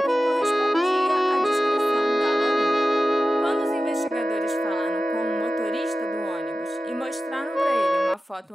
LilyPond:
<<
  \new Staff \with { instrumentName = "Tonewheel organ" } { \time 12/8 \key cis \minor \tempo 4. = 59 <cis' e' b' dis''>1. | <e' b' cis'' dis''>1. | }
  \new Staff \with { instrumentName = "Harmonica" } { \time 12/8 \key cis \minor b'8 gis'8 fis'8 fis'8 gis'8 gis'2. r8 | r1 r4 cis''4 | }
>>